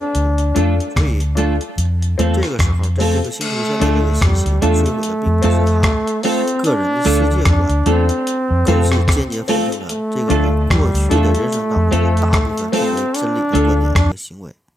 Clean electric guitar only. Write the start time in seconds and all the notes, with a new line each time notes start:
0.56 A3 D4 F4 A4
1.37 A3 D4 F4 A4
1.62 muted clean electric guitar stroke
2.19 A3 C4 F4 A4
3.00 A3 C4 F4 A4
3.81 A3 D4 F4 A4
4.62 A3 D4 F4 A4
4.86 muted clean electric guitar stroke
5.43 A3 C4 F4 A4
6.24 A3 C4 F4 A4
7.05 A3 D4 F4 A4
7.86 A3 D4 F4 A4
8.11 muted clean electric guitar stroke
8.67 A3 C4 F4 A4
9.49 A3 C4 F4 A4
10.30 A3 D4 F4 A4
11.11 A3 D4 F4 A4
11.35 muted clean electric guitar stroke
11.91 A3 C4 F4 A4
12.73 A3 C4 F4 A4
13.53 A3 D4 F4 A4